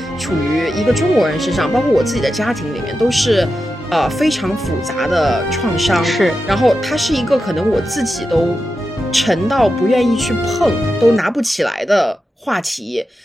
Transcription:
Already playing: harp F2 G#3 F4 C5, french horn section F3, cello section C4, violin section C5, flute section C5, viola section C5
0.08 double bass section F1, viola section C4, violin section G#4
0.29 double bass section F1, french horn section G#3, cello section F4, viola section G#4, oboe F5, clarinet F5, flute section F5, violin section F5, concert bass drum, snare
0.49 double bass section F1, viola section F4
0.70 double bass section F1, harp G#2, viola section C4, cello section D#4, french horn section G4, clarinet D#5, oboe D#5, flute section D#5, violin section D#5
0.77 harp G#3
0.82 harp D#4
0.86 double bass section G#1, timpani G#2, harp C5
0.91 viola section G#4 C5, violin section C5, concert bass drum, snare, crash
1.11 violin section G#4, snare
1.31 double bass section G#1, french horn section F3, viola section C4, cello section C#4, violin section A#4 C#5, oboe C#5, clarinet C#5, flute section C#5, snare
1.52 double bass section G#1, french horn section D#3, cello section C4, viola section G#4, oboe C5, clarinet C5, violin section C5, flute section C5, concert bass drum, snare
1.73 double bass section G#1, viola section D#4, snare
1.93 double bass section G#1, french horn section C#3, cello section A#3, viola section C4, clarinet A#4, flute section A#4, violin section A#4, oboe A#4, snare
1.98 harp G#2
2.02 harp G#3
2.07 harp D#4
2.11 timpani G#2, clarinet G#4, oboe G#4, harp A#4, concert bass drum, snare
2.15 double bass section G#1, french horn section D#3, cello section G#3, violin section G#4 D#5, viola section G#4 A#4, flute section G#4
2.23 timpani G#2
2.30 timpani G#2
2.38 timpani G#2
2.45 timpani G#2
2.53 timpani G#2
2.58 double bass section G#1, timpani G#2, viola section A#3
2.69 timpani G#2
2.77 double bass section G#1, timpani G#2, french horn section G4, viola section G#4, oboe G5, violin section G5, flute section G5, concert bass drum, snare
2.85 timpani G#2
2.93 timpani G#2
3.00 double bass section G#1, timpani G#2, viola section D#4
3.08 timpani G#2
3.15 timpani G#2
3.20 double bass section G#1, timpani G#2, viola section A#3, french horn section F4, violin section F5, oboe F5, flute section F5
3.24 harp G#2
3.29 timpani G#2, harp G#3
3.33 harp D#4
3.37 timpani G#2, harp C5, viola section C5, concert bass drum, snare, crash
3.41 double bass section G#1, cello section G#2
3.62 snare
3.82 double bass section G#1, cello section G#2, french horn section D#4, violin section D#5, oboe D#5, flute section D#5, snare
4.03 double bass section G#1, cello section G#2, french horn section C4, viola section G#4, oboe C5, violin section C5, flute section C5, concert bass drum, snare
4.23 double bass section G#1, cello section G#2, snare
4.44 double bass section G#1, harp F2, cello section G#2, french horn section C#4, violin section C#5, oboe C#5, flute section C#5, snare
4.52 harp G#3
4.56 harp F4
4.61 double bass section F1, harp C5, violin section C5, oboe C5, concert bass drum, snare
4.65 cello section F2, french horn section C4, viola section C5, flute section C5, violin section C5
5.05 double bass section F1, cello section F2
5.25 double bass section F1, cello section F2, french horn section G4, viola section A#4, violin section G5, oboe G5, flute section G5, concert bass drum, snare
5.46 double bass section F1, cello section F2
5.67 double bass section F1, cello section F2, harp G#2, french horn section F4, violin section F5, oboe F5, flute section F5
5.74 harp G#3
5.79 harp D#4
5.83 harp C5, concert bass drum, snare, crash
5.87 double bass section G#1, timpani G#2, cello section G#2
6.08 snare
6.28 double bass section G#1, cello section G#2, french horn section D#4, violin section D#5, flute section D#5, oboe D#5, snare
6.48 double bass section G#1, cello section G#2, french horn section C4, viola section G#4, flute section C5, violin section C5, oboe C5, concert bass drum, snare
6.70 double bass section G#1, cello section G#2, snare
6.89 double bass section G#1, cello section G#2, french horn section A#3, flute section A#4, oboe A#4, violin section A#4, snare
6.93 harp F2
6.98 harp G#3
7.02 harp F4
7.07 violin section G#4, harp C5, viola section C5
7.11 double bass section F1, cello section F2, french horn section G#3, oboe G#4, violin section G#4, flute section G#4, concert bass drum, snare
7.53 double bass section F1, cello section F2
7.72 double bass section F1, cello section F2, french horn section G4, clarinet A#4, flute section G5, violin section G5, oboe G5, concert bass drum, snare
7.93 double bass section F1, cello section F2, clarinet C5
8.14 double bass section F1, cello section F2, french horn section F4, clarinet C#5, violin section F5, flute section F5, oboe F5
8.18 harp G#2
8.23 harp G#3
8.27 harp D#4
8.32 timpani G#2, cello section G#2, viola section G#4, harp C5, concert bass drum, snare, crash
8.37 double bass section G#1
8.56 snare
8.76 double bass section G#1, cello section G#2, french horn section D#4, violin section D#5, flute section D#5, oboe D#5, snare
8.96 double bass section G#1, cello section G#2, french horn section C4, viola section D#4, flute section C5, violin section C5, oboe C5, concert bass drum, snare
9.18 double bass section G#1, cello section G#2, snare
9.37 double bass section G#1, cello section G#2, french horn section C#4, violin section C#5, oboe C#5, flute section C#5, snare
9.42 harp F2
9.47 harp G#3
9.51 harp F4
9.56 double bass section F1, cello section F2, french horn section C4, viola section F4, harp C5, violin section C5, flute section C5, oboe C5, concert bass drum, snare
9.80 viola section G4
10.00 double bass section F1, cello section F2, viola section G#4
10.20 double bass section F1, cello section F2, french horn section F4, oboe F5, violin section F5, flute section F5, concert bass drum, snare
10.41 double bass section F1, cello section F2
10.61 double bass section F1, cello section F2, french horn section D#4, violin section D#5, oboe D#5, flute section D#5
10.65 harp G#2
10.69 harp G#3
10.74 harp D#4
10.78 cello section G#2, viola section G#4, harp C5, concert bass drum, snare, crash
10.83 double bass section G#1
11.03 viola section G4, snare

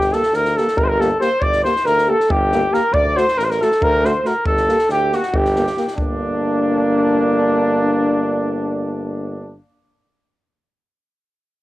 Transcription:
Already playing: tuba G1, flugelhorn G4, trumpet G4
0.01 snare
0.12 trombone A#3, euphonium G4, flugelhorn A4, trumpet A4, snare
0.23 snare
0.32 tuba D2, flugelhorn A#4, trumpet A#4, snare
0.45 snare
0.56 trombone A#3, euphonium G4, flugelhorn A4, trumpet A4, snare
0.68 snare
0.76 tuba G1, trumpet A#4, flugelhorn A#4, kick
0.84 trumpet C5, flugelhorn C5
0.88 trumpet A#4, flugelhorn A#4
0.99 trombone A#3, euphonium G4, trumpet A4, flugelhorn A4, snare
1.19 trombone A#3, euphonium G4, trumpet C5, flugelhorn C5, snare
1.40 tuba G1, flugelhorn D5, trumpet D5, kick
1.52 snare
1.64 trombone A#3, euphonium G4, trumpet C5, flugelhorn C5, snare
1.76 snare
1.84 tuba D2, flugelhorn A#4, trumpet A#4, snare
1.98 snare
2.07 trombone A#3, euphonium G4, flugelhorn A4, trumpet A4
2.20 snare
2.29 tuba G1, trumpet G4, flugelhorn G4, kick
2.52 trombone A#3, euphonium G4, snare
2.72 trombone A#3, euphonium G4, flugelhorn A#4, trumpet A#4, snare
2.92 tuba D2, trumpet D5, flugelhorn D5, kick
3.16 trombone A3, euphonium F#4, trumpet C5, flugelhorn C5, snare
3.28 snare
3.37 tuba A1, trumpet A#4, flugelhorn A#4, snare
3.44 trumpet C5, flugelhorn C5
3.50 trumpet A#4, flugelhorn A#4, snare
3.61 trombone A3, euphonium F#4, trumpet A4, flugelhorn A4, snare
3.72 snare
3.81 tuba D2, trumpet A#4, flugelhorn A#4, kick
4.04 trombone A3, euphonium F#4, flugelhorn C5, trumpet C5, snare
4.24 trombone A3, euphonium F#4, flugelhorn A#4, trumpet A#4, snare
4.45 tuba G1, flugelhorn A4, trumpet A4, kick
4.57 snare
4.68 trombone A#3, euphonium G4, snare
4.79 snare
4.89 tuba D2, trumpet G4, flugelhorn G4, snare
5.12 trombone A#3, trumpet F#4, flugelhorn F#4, euphonium G4, snare
5.23 snare
5.33 tuba G1, trumpet G4, kick
5.37 flugelhorn G4
5.45 snare
5.56 trombone A#3, euphonium G4, snare
5.67 snare
5.76 trombone A#3, euphonium G4, snare
5.88 snare
5.96 tuba G1, trombone A#3, trumpet D4, euphonium D4, flugelhorn D4, kick

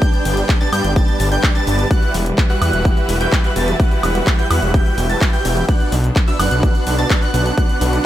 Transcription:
Already playing: string section G3 B3 D4
0.02 supersaw synth D4 G4 B4 D5 G5, digital synth lead G6, kick, closed hi-hat, shaker
0.14 closed hi-hat, shaker
0.25 detuned saw bass G1, open hi-hat, shaker
0.37 closed hi-hat, shaker
0.49 kick, clap, closed hi-hat, shaker
0.61 supersaw synth D4 G4 B4 D5 A5, digital synth lead A6, closed hi-hat, shaker
0.72 detuned saw bass G2, supersaw synth D4 G4 B4 D5 G5, digital synth lead G6, open hi-hat, high woodblock, shaker
0.84 detuned saw bass G1, closed hi-hat, shaker
0.96 supersaw synth D4 G4 B4 D5 A5, digital synth lead A6, kick, closed hi-hat, shaker
1.08 closed hi-hat, shaker
1.20 detuned saw bass G1, open hi-hat, shaker
1.32 supersaw synth D4 G4 B4 D5 G5, digital synth lead G6, closed hi-hat, shaker
1.43 kick, clap, closed hi-hat, shaker
1.55 supersaw synth D4 G4 B4 D5 A5, digital synth lead A6, closed hi-hat, shaker
1.67 detuned saw bass G1, open hi-hat, shaker
1.79 closed hi-hat, shaker
1.91 string section E3 E4 B4, supersaw synth F#4 G4 B4 E5 F#5, digital synth lead F#6, kick, closed hi-hat, shaker
2.03 closed hi-hat, shaker
2.14 detuned saw bass E1, open hi-hat, shaker
2.26 closed hi-hat, shaker
2.38 kick, clap, closed hi-hat, shaker
2.50 supersaw synth F#4 G4 B4 E5 F#5, digital synth lead F#6, closed hi-hat, shaker
2.62 detuned saw bass E2, supersaw synth F#4 G4 B4 E5 F#5, digital synth lead F#6, open hi-hat, high woodblock, shaker
2.73 detuned saw bass E1, closed hi-hat, shaker
2.85 kick, closed hi-hat, shaker
2.97 closed hi-hat, shaker
3.09 detuned saw bass E1, open hi-hat, shaker
3.21 supersaw synth F#4 G4 B4 E5 G5, digital synth lead G6, closed hi-hat, shaker
3.32 kick, clap, closed hi-hat, shaker
3.44 supersaw synth F#4 G4 B4 E5 F#5, digital synth lead F#6, closed hi-hat, shaker
3.56 detuned saw bass E1, supersaw synth F#4 G4 B4 E5 A5, digital synth lead A6, open hi-hat, shaker
3.68 closed hi-hat, shaker
3.80 supersaw synth F#4 G4 B4 F#5, digital synth lead F#6, kick, closed hi-hat, shaker
3.91 closed hi-hat, shaker
4.03 detuned saw bass E1, open hi-hat, high woodblock, shaker
4.15 closed hi-hat, shaker
4.27 kick, clap, closed hi-hat, shaker
4.39 supersaw synth F#4 G4 B4 E5 G5, digital synth lead G6, closed hi-hat, shaker
4.50 detuned saw bass E2, supersaw synth F#4 G4 B4 E5 F#5, digital synth lead F#6, open hi-hat, high woodblock, shaker
4.62 detuned saw bass E1, closed hi-hat, shaker
4.74 supersaw synth F#4 G4 B4 E5 G5, digital synth lead G6, kick, closed hi-hat, shaker
4.86 closed hi-hat, shaker
4.98 detuned saw bass E1, open hi-hat, shaker
5.10 supersaw synth F#4 G4 B4 E5 A5, digital synth lead A6, closed hi-hat, shaker
5.21 kick, clap, closed hi-hat, shaker
5.33 supersaw synth F#4 G4 B4 E5 G5, digital synth lead G6, closed hi-hat, shaker
5.45 detuned saw bass E1, open hi-hat, shaker
5.57 closed hi-hat, shaker
5.68 string section B3 D4, supersaw synth D4 F#4 B4 D5 F#5, digital synth lead F#6, kick, closed hi-hat, shaker
5.80 closed hi-hat, shaker
5.92 detuned saw bass B1, open hi-hat, shaker
6.04 closed hi-hat, shaker
6.16 kick, clap, closed hi-hat, shaker
6.28 supersaw synth D4 F#4 B4 D5 E5, digital synth lead E6, closed hi-hat, shaker
6.39 detuned saw bass F#1, supersaw synth D4 F#4 B4 D5 F#5, digital synth lead F#6, open hi-hat, high woodblock, shaker
6.51 detuned saw bass B1, closed hi-hat, shaker
6.63 kick, closed hi-hat, shaker
6.75 closed hi-hat, shaker
6.87 detuned saw bass B1, open hi-hat, shaker
6.98 supersaw synth D4 F#4 B4 D5 A5, digital synth lead A6, closed hi-hat, shaker
7.10 kick, clap, closed hi-hat, shaker
7.22 supersaw synth D4 F#4 B4 D5 F#5, digital synth lead F#6, closed hi-hat, shaker
7.34 detuned saw bass B1, supersaw synth D4 F#4 B4 D5 F#5, digital synth lead F#6, open hi-hat, shaker
7.46 closed hi-hat, shaker
7.57 supersaw synth D4 F#4 B4 D5 F#5, digital synth lead F#6, kick, closed hi-hat, shaker
7.69 closed hi-hat, shaker
7.81 detuned saw bass B1, open hi-hat, shaker
7.93 closed hi-hat, shaker

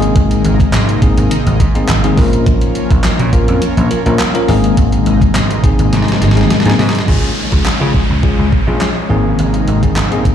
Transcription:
Already playing: analog synth pad C3 D#3 G#3 A#3 D#4, tine electric piano G#3 A#3 C4 D#4 G#4
0.02 closed hi-hat
0.16 slap bass G#1, kick, closed hi-hat
0.31 closed hi-hat
0.45 slap bass G#1, closed hi-hat
0.60 kick, closed hi-hat
0.73 slap bass G#2, snare, clap, closed hi-hat
0.89 closed hi-hat
1.02 tine electric piano G#3 A#3 C4 D#4 G#4, kick, closed hi-hat
1.17 slap bass G#1, closed hi-hat
1.31 closed hi-hat
1.46 slap bass G#1, closed hi-hat
1.60 slap bass G#2, tine electric piano D#4 G#4, kick, closed hi-hat
1.75 tine electric piano G#3 A#3 C4 D#4 G#4, closed hi-hat
1.89 slap bass G#1, snare, clap, closed hi-hat
2.04 tine electric piano G#3 A#3 C4 D#4 G#4, closed hi-hat
2.18 slap bass A#1, tine electric piano F3 A#3 C#4 F4 A#4, analog synth pad F3 A#3 C#4, kick, open hi-hat
2.33 closed hi-hat
2.46 kick, closed hi-hat
2.61 closed hi-hat
2.75 closed hi-hat
2.91 slap bass A#1, kick, closed hi-hat
3.04 muted slap bass stroke, snare, clap, closed hi-hat
3.19 slap bass A#2, closed hi-hat
3.33 tine electric piano F3 A#3 C#4 F4 A#4, kick, closed hi-hat
3.48 slap bass F2, closed hi-hat
3.62 closed hi-hat
3.77 slap bass A#1, closed hi-hat
3.90 tine electric piano F4 A#4, closed hi-hat
4.06 slap bass A#1, tine electric piano F3 A#3 C#4 F4 A#4, closed hi-hat
4.19 snare, clap, closed hi-hat
4.34 tine electric piano F3 A#3 C#4 F4 A#4, closed hi-hat
4.48 slap bass G#1, analog synth pad C3 D#3 G#3 D#4, tine electric piano G#3 A#3 C4 D#4 G#4, open hi-hat
4.64 closed hi-hat
4.77 slap bass G#1, kick, closed hi-hat
4.92 closed hi-hat
5.06 slap bass G#1, closed hi-hat
5.21 kick, closed hi-hat
5.35 slap bass G#2, snare, clap, closed hi-hat
5.51 closed hi-hat
5.64 tine electric piano G#3 A#3 C4 D#4 G#4, kick, closed hi-hat
5.79 slap bass G#1, closed hi-hat
5.93 slap bass G#2, snare, closed hi-hat
6.02 snare
6.08 snare, closed hi-hat
6.21 slap bass G#1, tine electric piano D#4 G#4, snare, closed hi-hat
6.31 snare
6.36 tine electric piano G#3 A#3 C4 D#4 G#4, closed hi-hat
6.41 snare
6.50 muted slap bass stroke, snare, closed hi-hat
6.60 snare
6.65 slap bass G#2, tine electric piano G#3 A#3 C4 D#4 G#4, closed hi-hat
6.70 snare
6.79 slap bass G#2, snare, open hi-hat
6.89 snare
6.95 snare, closed hi-hat
7.08 slap bass C#2, analog synth pad F3 G#3 C#4, tine electric piano G#3 C#4 F4 G#4, kick, crash, downlifter
7.52 slap bass C#2, tine electric piano G#3 C#4 F4 G#4, kick
7.66 muted slap bass stroke, snare, clap
7.81 slap bass C#3, tine electric piano G#3 C#4 F4 G#4
7.94 kick
8.10 slap bass C#2
8.23 tine electric piano G#3 C#4 F4 G#4, kick
8.39 slap bass C#2
8.52 kick
8.67 slap bass A#1, tine electric piano G#3 C#4 F4 G#4
8.81 snare, clap
9.10 slap bass G#1, analog synth pad C3 D#3 A#3 D#4, tine electric piano A#3 C4 D#4 G#4
9.39 slap bass G#1, closed hi-hat
9.54 closed hi-hat
9.68 slap bass G#1, closed hi-hat
9.83 tine electric piano A#3 C4 D#4 G#4, kick, closed hi-hat
9.96 slap bass G#2, snare, clap, closed hi-hat
10.12 tine electric piano A#3 C4 D#4 G#4, closed hi-hat
10.25 kick, closed hi-hat

